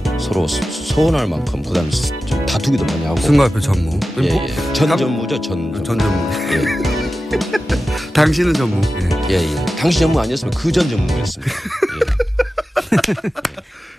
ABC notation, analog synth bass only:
X:1
M:4/4
L:1/16
Q:"Swing 16ths" 1/4=106
K:Bdor
V:1 name="Analog synth bass" clef=bass
B,,,2 z B,,, z B,,, B,,, z B,, B,, z B,,, z B,, z G,,, | C,,2 z C,, z C,, C,, z C, C, z C,, z C, z G,,, | C,,2 z8 C,,2 z4 | B,,,2 z B,,, z B,,, B,,, z B,, B,, z B,,, z B,, z F,,, |
B,,,2 z B,,, z B,,, B,,, z B,, B,, z B,,, z B,, z G,,, |]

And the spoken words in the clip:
서로 서운할 만큼 그다음에 좀 다투기도 많이 하고 승마협회 전무. 예, 뭐, 예. 전 감- 전무죠, 전 전무. 전 전무. 예. 당신은 전무. 예. 예, 예. 당시 전무 아니었으면 그 전 전무였습니다.